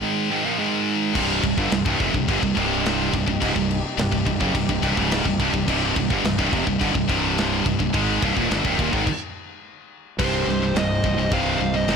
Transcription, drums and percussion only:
1.15 kick, crash
1.44 kick, crash
1.58 kick
1.71 snare, crash
1.86 kick
2.00 kick, crash
2.14 kick
2.29 kick, crash
2.43 kick
2.57 kick, crash
2.86 snare, crash
3.14 kick, crash
3.28 kick
3.42 kick, crash
3.56 kick
3.71 crash
3.99 snare, crash
4.12 kick
4.27 kick, crash
4.41 kick
4.55 kick, crash
4.69 kick
4.83 kick, crash
4.97 kick
5.11 snare, crash
5.25 kick
5.40 kick, crash
5.54 kick
5.68 kick, crash
5.96 kick, crash
6.10 kick
6.25 snare, crash
6.39 kick
6.53 kick, crash
6.67 kick
6.81 kick, crash
6.95 kick
7.09 kick, crash
7.38 snare, crash
7.66 kick, crash
7.80 kick
7.94 kick, crash
8.23 kick, crash
8.37 kick
8.51 snare, crash
8.65 kick
8.79 kick, crash
8.93 kick
9.07 kick, crash
10.19 kick, crash
10.49 snare
10.76 snare, crash
11.04 kick
11.31 kick, crash
11.88 snare, crash

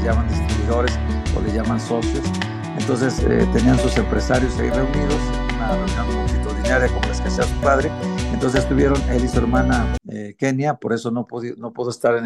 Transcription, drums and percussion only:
0.10 kick, cabasa
0.33 mid tom, cabasa
0.49 open hi-hat, cabasa
0.71 cabasa
0.88 finger snap, cabasa
1.10 cabasa
1.26 kick, mid tom, open hi-hat, cabasa
1.47 kick, cabasa
1.64 finger snap, cabasa
1.87 cabasa
2.03 kick, open hi-hat, cabasa
2.15 cabasa
2.25 mid tom, cabasa
2.34 cabasa
2.42 finger snap, cabasa
2.64 cabasa
2.80 open hi-hat, cabasa
3.02 cabasa
3.18 kick, cabasa
3.41 cabasa
3.58 open hi-hat, cabasa
3.63 open hi-hat
3.68 open hi-hat
3.74 open hi-hat
3.79 open hi-hat, cabasa
3.84 open hi-hat
3.88 open hi-hat
3.92 open hi-hat
3.96 finger snap, mid tom, cabasa
4.18 cabasa
4.34 kick, open hi-hat, cabasa
4.55 kick, cabasa
4.73 cabasa
4.94 finger snap, mid tom, cabasa
5.10 open hi-hat, cabasa
5.33 cabasa
5.49 finger snap, cabasa
5.72 cabasa
5.88 mid tom, open hi-hat, cabasa
6.10 cabasa
6.26 kick, cabasa
6.49 cabasa
6.65 open hi-hat, cabasa
6.86 mid tom, cabasa
7.03 finger snap, cabasa
7.26 cabasa
7.41 kick, open hi-hat, cabasa
7.63 kick, cabasa
7.80 finger snap, mid tom, cabasa
8.02 cabasa
8.18 kick, open hi-hat, cabasa
8.41 cabasa
8.56 finger snap, cabasa
8.78 mid tom, cabasa
8.95 kick, open hi-hat, cabasa
9.18 cabasa
9.33 kick, cabasa
9.56 cabasa
9.72 mid tom, open hi-hat, cabasa
9.94 cabasa

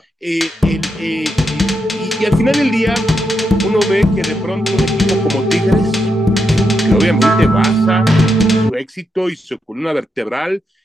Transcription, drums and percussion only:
0.41 closed hi-hat
0.63 high conga, low conga
0.83 closed hi-hat
1.26 closed hi-hat
1.38 closed hi-hat, low conga
1.47 closed hi-hat
1.60 closed hi-hat, high conga
1.69 closed hi-hat
1.90 closed hi-hat
2.11 closed hi-hat
2.32 high conga, low conga
2.54 closed hi-hat
2.87 high conga
2.96 closed hi-hat
3.08 closed hi-hat, low conga
3.17 closed hi-hat
3.30 closed hi-hat
3.39 closed hi-hat
3.51 high conga
3.60 closed hi-hat
3.81 closed hi-hat
4.03 high conga, low conga
4.24 closed hi-hat
4.66 closed hi-hat
4.78 closed hi-hat, low conga
4.88 closed hi-hat
5.00 closed hi-hat, high conga
5.09 closed hi-hat
5.30 closed hi-hat
5.51 closed hi-hat
5.72 high conga, low conga
5.94 closed hi-hat
6.27 high conga
6.37 closed hi-hat
6.49 closed hi-hat, low conga
6.58 closed hi-hat, high conga
6.70 closed hi-hat
6.79 closed hi-hat
6.92 high conga
7.00 closed hi-hat
7.22 closed hi-hat
7.42 high conga, low conga
7.64 closed hi-hat
8.07 snare, closed hi-hat
8.19 closed hi-hat, low conga
8.28 closed hi-hat
8.40 closed hi-hat, high conga
8.49 closed hi-hat

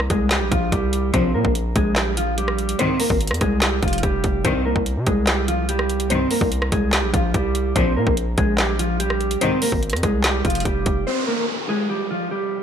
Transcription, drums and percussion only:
0.10 kick, closed hi-hat
0.31 snare, clap, closed hi-hat
0.52 kick, closed hi-hat
0.72 kick, closed hi-hat
0.93 closed hi-hat
1.14 kick, closed hi-hat
1.45 kick
1.55 closed hi-hat
1.76 kick, closed hi-hat
1.96 snare, clap, closed hi-hat
2.17 closed hi-hat
2.38 closed hi-hat
2.48 cross-stick
2.58 closed hi-hat
2.69 closed hi-hat
2.79 closed hi-hat
3.00 open hi-hat
3.10 kick
3.21 closed hi-hat
3.27 cross-stick, closed hi-hat
3.34 closed hi-hat
3.41 kick, cross-stick, closed hi-hat
3.62 snare, clap, closed hi-hat
3.83 kick, closed hi-hat
3.88 closed hi-hat
3.93 closed hi-hat
3.98 closed hi-hat
4.03 kick, closed hi-hat
4.24 kick, closed hi-hat
4.45 kick, closed hi-hat
4.76 kick
4.86 closed hi-hat
5.07 kick, closed hi-hat
5.27 snare, clap, closed hi-hat
5.48 closed hi-hat
5.69 closed hi-hat
5.79 cross-stick
5.89 closed hi-hat
6.00 closed hi-hat
6.10 closed hi-hat
6.31 open hi-hat
6.41 kick
6.52 closed hi-hat
6.62 cross-stick
6.72 kick, closed hi-hat
6.93 snare, clap, closed hi-hat
7.14 kick, closed hi-hat
7.34 kick, closed hi-hat
7.55 closed hi-hat
7.76 kick, closed hi-hat
8.07 kick
8.17 closed hi-hat
8.38 kick, closed hi-hat
8.58 snare, clap, closed hi-hat
8.79 closed hi-hat
9.00 closed hi-hat
9.10 cross-stick
9.21 closed hi-hat
9.31 closed hi-hat
9.41 closed hi-hat
9.62 open hi-hat
9.72 kick
9.83 closed hi-hat
9.90 cross-stick, closed hi-hat
9.96 closed hi-hat
10.03 kick, cross-stick, closed hi-hat
10.24 snare, clap, closed hi-hat
10.45 kick, closed hi-hat
10.50 closed hi-hat
10.55 closed hi-hat
10.60 closed hi-hat
10.65 kick, closed hi-hat
10.86 kick, closed hi-hat

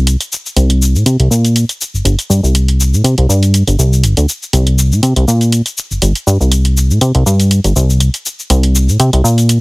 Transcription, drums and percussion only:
0.07 closed hi-hat, shaker
0.21 closed hi-hat, shaker
0.32 shaker
0.46 shaker
0.57 closed hi-hat, shaker
0.70 closed hi-hat
0.82 shaker
0.96 shaker
1.06 closed hi-hat, shaker
1.20 closed hi-hat
1.32 shaker
1.45 closed hi-hat, shaker
1.56 closed hi-hat, shaker
1.69 closed hi-hat, shaker
1.81 shaker
1.95 shaker
2.05 closed hi-hat, shaker
2.19 closed hi-hat, shaker
2.31 shaker
2.44 shaker
2.55 closed hi-hat, shaker
2.68 closed hi-hat
2.80 shaker
2.94 shaker
3.04 closed hi-hat, shaker
3.18 closed hi-hat
3.30 shaker
3.43 closed hi-hat, shaker
3.54 closed hi-hat, shaker
3.67 closed hi-hat, shaker
3.79 shaker
3.93 shaker
4.04 closed hi-hat, shaker
4.17 closed hi-hat, shaker
4.29 shaker
4.43 shaker
4.53 closed hi-hat, shaker
4.67 closed hi-hat
4.79 shaker
4.92 shaker
5.03 closed hi-hat, shaker
5.16 closed hi-hat
5.28 shaker
5.41 closed hi-hat, shaker
5.52 closed hi-hat, shaker
5.66 closed hi-hat, shaker
5.78 shaker
5.91 shaker
6.02 closed hi-hat, shaker
6.15 closed hi-hat, shaker
6.28 shaker
6.41 shaker
6.52 closed hi-hat, shaker
6.65 closed hi-hat
6.77 shaker
6.91 shaker
7.01 closed hi-hat, shaker
7.15 closed hi-hat
7.27 shaker
7.40 closed hi-hat, shaker
7.51 closed hi-hat, shaker
7.64 closed hi-hat, shaker
7.76 shaker
7.90 shaker
8.00 closed hi-hat, shaker
8.14 closed hi-hat, shaker
8.26 shaker
8.39 shaker
8.50 closed hi-hat, shaker
8.63 closed hi-hat
8.75 shaker
8.89 shaker
9.00 closed hi-hat, shaker
9.13 closed hi-hat
9.25 shaker
9.38 closed hi-hat, shaker
9.49 closed hi-hat, shaker

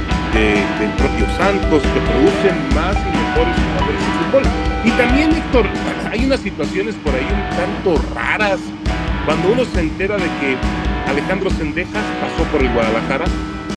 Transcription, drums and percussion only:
0.11 kick, snare, ride
0.33 kick, ride
0.55 snare, ride
0.77 ride
0.98 kick, snare, ride
1.20 kick, ride
1.41 snare, ride
1.63 kick, ride
1.83 kick, snare, ride
2.06 kick, ride
2.26 snare, ride
2.49 ride
2.71 kick, snare, ride
2.93 kick, ride
3.14 snare, ride
3.36 kick, ride
3.57 kick, snare, ride
3.79 kick, ride
4.00 snare, ride
4.22 ride
4.44 kick, snare, ride
4.65 kick, ride
4.86 snare, ride
5.09 kick, ride
5.30 kick, snare, open hi-hat
5.53 kick
5.75 snare, open hi-hat
6.18 kick, snare, open hi-hat
6.63 snare, open hi-hat
7.06 kick, snare, open hi-hat
7.30 kick
7.51 snare, open hi-hat
7.95 kick, snare, open hi-hat
8.40 snare, open hi-hat
8.85 kick, snare, open hi-hat
9.08 kick
9.29 snare, open hi-hat
9.74 kick, snare, open hi-hat
10.18 snare, open hi-hat
10.63 kick, snare, open hi-hat
10.85 kick
11.06 snare, open hi-hat
11.50 kick, snare, open hi-hat
11.94 snare, open hi-hat
12.38 kick, snare, open hi-hat
12.60 kick
12.82 snare, open hi-hat
13.26 kick, snare, open hi-hat
13.69 snare, open hi-hat

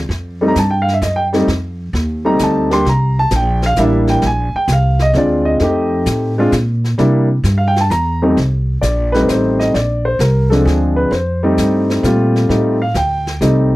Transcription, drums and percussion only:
0.11 brush sweep, snare
0.56 snare, hi-hat pedal
0.88 snare
1.02 snare, hi-hat pedal
1.33 snare
1.48 brush sweep, snare
1.95 snare
2.39 snare, hi-hat pedal
2.71 snare
2.86 brush sweep, snare
3.31 snare, hi-hat pedal
3.62 snare
3.76 snare, hi-hat pedal
4.07 snare
4.22 brush sweep, snare
4.68 snare, hi-hat pedal
4.99 snare
5.14 snare
5.60 brush sweep, snare
6.06 snare, hi-hat pedal
6.52 snare, hi-hat pedal
6.84 snare
6.99 brush sweep, snare
7.44 snare, hi-hat pedal
7.76 snare
7.91 snare, hi-hat pedal
8.37 brush sweep, snare
8.83 snare, hi-hat pedal
9.14 snare
9.29 snare, hi-hat pedal
9.60 snare
9.75 brush sweep, snare
10.20 snare, hi-hat pedal
10.52 snare
10.67 snare
11.12 brush sweep, snare
11.58 snare, hi-hat pedal
11.90 snare
12.04 snare, hi-hat pedal
12.36 snare
12.50 brush sweep, snare
12.95 snare, hi-hat pedal
13.27 snare
13.41 snare, hi-hat pedal

